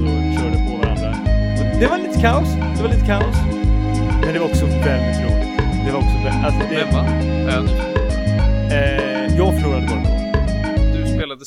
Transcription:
Already playing: fretless electric bass D#2, string section G#3 G#4 C5
0.07 steel tongue drum C4, electric slide guitar F#5, cabasa
0.24 steel tongue drum D#4
0.37 steel tongue drum F#3, cabasa, low woodblock
0.54 kick, cabasa
0.67 steel tongue drum G#3, string section F#5, cabasa
0.83 fretless electric bass C2, steel tongue drum G#3, kick, cross-stick, high bongo
0.96 fretless electric bass G#1, steel tongue drum C4, electric slide guitar E5, low conga, cabasa
1.13 steel tongue drum G#3, cabasa, low woodblock
1.26 fretless electric bass G#1, steel tongue drum G#3, electric slide guitar D#5, kick, cabasa
1.43 steel tongue drum G#3
1.56 steel tongue drum G#3, high conga, cabasa
1.72 fretless electric bass G#1, steel tongue drum D#4, cabasa
1.85 cross-stick, cabasa, low woodblock
2.02 steel tongue drum D#4
2.15 fretless electric bass D#2, steel tongue drum F#3, high conga, low conga, cabasa
2.32 steel tongue drum D#4, cabasa
2.45 steel tongue drum G#3, cabasa
2.62 steel tongue drum G#3, low woodblock
2.74 steel tongue drum C4, high bongo, low conga, cabasa
2.91 fretless electric bass G#1, steel tongue drum G#3, kick, high bongo, cabasa
3.04 steel tongue drum G#3, cabasa
3.21 kick, cross-stick
3.34 fretless electric bass D#2, steel tongue drum G#3, kick, cabasa, low woodblock
3.51 steel tongue drum D#4, cabasa
3.64 fretless electric bass G#1, kick, cabasa
3.81 steel tongue drum D#4
3.93 steel tongue drum F#3, high conga, cabasa
4.10 fretless electric bass G#1, kick, cabasa, low woodblock
4.23 steel tongue drum G#3, electric slide guitar C5, cross-stick, cabasa
4.40 steel tongue drum G#3
4.53 fretless electric bass D#2, steel tongue drum C4, high conga, low conga, cabasa
4.69 steel tongue drum G#3, high bongo, high conga, cabasa
4.82 steel tongue drum G#3, electric slide guitar D#5, cabasa, low woodblock
4.99 steel tongue drum G#3
5.12 steel tongue drum G#3, cabasa
5.29 steel tongue drum D#4, kick, cabasa
5.42 steel tongue drum C4, electric slide guitar F#5, cabasa
5.59 fretless electric bass C2, kick, cross-stick, high bongo, low woodblock
5.72 fretless electric bass G#1, steel tongue drum F#3, low conga, cabasa
5.88 steel tongue drum D#4, cabasa
6.01 fretless electric bass G#1, steel tongue drum G#3, electric slide guitar G#5, kick, cabasa
6.18 steel tongue drum G#3
6.31 steel tongue drum C4, high conga, cabasa, low woodblock
6.48 fretless electric bass G#1, steel tongue drum G#3, cabasa
6.60 steel tongue drum G#3, electric slide guitar D#5, cross-stick, cabasa
6.78 steel tongue drum G#3
6.90 fretless electric bass D#2, steel tongue drum G#3, high conga, low conga, cabasa
7.07 steel tongue drum D#4, cabasa, low woodblock
7.20 steel tongue drum C4, electric slide guitar C5, cabasa
7.37 steel tongue drum D#4
7.49 steel tongue drum F#3, electric slide guitar G#4, high bongo, low conga, cabasa
7.66 electric slide guitar C5, kick, high bongo, cabasa
7.79 steel tongue drum G#3, cabasa, low woodblock
7.96 steel tongue drum G#3, kick, cross-stick
8.09 steel tongue drum C4, electric slide guitar D#5, kick, cabasa
8.26 fretless electric bass G#2, steel tongue drum G#3, cabasa
8.39 fretless electric bass G#1, steel tongue drum G#3, electric slide guitar C#5, kick, cabasa, low woodblock
8.56 steel tongue drum G#3
8.68 steel tongue drum G#3, high conga, cabasa
8.85 fretless electric bass G#1, steel tongue drum D#4, kick, cabasa
8.98 steel tongue drum C#4, electric slide guitar D#5, cross-stick, cabasa
9.15 steel tongue drum D#4, low woodblock
9.28 fretless electric bass D#2, steel tongue drum F#3, high conga, low conga, cabasa
9.44 steel tongue drum D#4, high bongo, high conga, cabasa
9.58 steel tongue drum G#3, electric slide guitar F#5, cabasa
9.75 steel tongue drum G#3
9.87 steel tongue drum C4, cabasa, low woodblock
10.04 electric slide guitar E5, kick, cabasa
10.17 steel tongue drum G#3, cabasa
10.34 fretless electric bass C#2, steel tongue drum G#3, kick, cross-stick, high bongo
10.46 fretless electric bass G#1, steel tongue drum G#3, electric slide guitar D#5, low conga, cabasa
10.64 steel tongue drum D#4, cabasa, low woodblock
10.77 fretless electric bass G#1, electric slide guitar C#5, kick, cabasa
10.94 steel tongue drum D#4
11.06 steel tongue drum F#3, high conga, cabasa

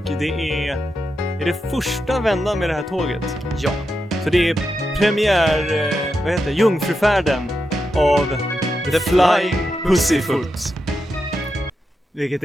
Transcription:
0.04 fingered electric bass F#2, upright piano C#4 F#4 A#4
0.28 fingered electric bass D#2, upright piano C#4 F#4 A#4
0.50 fingered electric bass C#2, upright piano C#4 F#4 A#4
0.73 fingered electric bass D#2, upright piano C#4 F#4 A#4
0.95 fingered electric bass C#2, upright piano C#4 F#4 A#4
1.18 fingered electric bass F#2, upright piano C#4 F#4 G#4
1.41 upright piano C#4 F#4 G#4
1.63 fingered electric bass C2, upright piano C#4 F#4 A#4
1.85 fingered electric bass B1, upright piano D#4 F#4 B4
2.08 fingered electric bass C#2, upright piano D#4 F#4 A4
2.30 fingered electric bass B1, upright piano D#4 F#4 B4
2.53 fingered electric bass C#2, upright piano D#4 F#4 C#5
2.76 upright piano D#4 F#4 B4
2.87 muted fingered electric bass stroke
2.98 fingered electric bass B1, upright piano D#4 F#4 B4
3.22 upright piano D#4 F#4 B4, snare
3.36 mid tom
3.43 fingered electric bass D2, upright piano D#4 F#4 B4
3.51 floor tom
3.66 fingered electric bass C#2, upright piano C#4 E4 G#4, kick, snare, closed hi-hat
3.88 fingered electric bass G#2, upright piano C#4 E4 G#4, closed hi-hat
4.11 fingered electric bass F#2, upright piano C#4 E4 F#4, snare, closed hi-hat
4.33 fingered electric bass G#2, upright piano C#4 E4 G#4, tonewheel organ G#4, kick, closed hi-hat
4.56 fingered electric bass G#1, upright piano C#4 E4 G#4, kick, snare, closed hi-hat
4.61 tonewheel organ D#5
4.78 fingered electric bass C#3, upright piano C#4 E4 G#4, closed hi-hat
5.02 upright piano C#4 E4 B4, tonewheel organ C#5, snare, closed hi-hat
5.23 fingered electric bass D2, upright piano C#4 E4 F#4, closed hi-hat
5.28 tonewheel organ C#5
5.35 closed hi-hat
5.47 fingered electric bass C#2, upright piano C#4 F#4 A4, kick, snare, closed hi-hat
5.69 fingered electric bass G#2, upright piano C#4 F#4 A4, closed hi-hat
5.91 upright piano C#4 F#4 B4, snare, closed hi-hat
6.03 muted fingered electric bass stroke
6.14 fingered electric bass F#2, upright piano C#4 F#4 A4, kick, closed hi-hat
6.37 fingered electric bass C#2, upright piano C#4 F#4 B4, kick, snare, closed hi-hat
6.59 fingered electric bass C#3, upright piano C#4 F#4 B4 A5, closed hi-hat
6.81 upright piano C#4 F#4 G#4 G#5, snare, closed hi-hat
7.04 fingered electric bass C2, upright piano C#4 F#4 A4 F#5, closed hi-hat
7.16 closed hi-hat
7.26 fingered electric bass B1, upright piano B3 E4 F#4, kick, snare, closed hi-hat
7.48 fingered electric bass C#2, upright piano B3 E4 F#4, closed hi-hat
7.70 fingered electric bass B1, upright piano B3 E4 F#4, snare, closed hi-hat
7.93 fingered electric bass C#2, upright piano B3 E4 F#4, tonewheel organ F#4, kick, closed hi-hat
8.17 fingered electric bass B1, upright piano B3 D#4 F#4, kick, snare, closed hi-hat
8.39 fingered electric bass B2, upright piano B3 D#4 F#4, closed hi-hat
8.50 tonewheel organ C#5
8.61 fingered electric bass B2, upright piano B3 D#4 F#4, snare, closed hi-hat
8.84 fingered electric bass F#1, upright piano B3 D#4 F#4, tonewheel organ B4, closed hi-hat
8.96 closed hi-hat
9.06 fingered electric bass E1, upright piano B3 E4 G#4, tonewheel organ E4, kick, snare, crash
9.51 fingered electric bass E1, upright piano B3 E4 G#4, kick, snare
9.97 fingered electric bass E1, upright piano B3 E4 B4, kick, snare, crash
10.19 high tom
10.43 mid tom
10.54 mid tom
10.65 floor tom
10.76 floor tom
10.87 fingered electric bass E1, upright piano D#4 E4 G#4, kick, snare, closed hi-hat, crash
11.10 fingered electric bass C#2, upright piano D#4 E4 F#4, tonewheel organ D#5, kick, closed hi-hat
11.32 fingered electric bass B1, upright piano D#4 E4 G#4, tonewheel organ C#5, snare, closed hi-hat
11.55 fingered electric bass C#2, upright piano D#4 E4 G#4, kick, closed hi-hat

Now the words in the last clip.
det är, är det första vändan med det här tåget. Ja. Så det är premiär, eh, vad heter det, Jungfrufärden av The, Flying, Pussyfoot. Vilket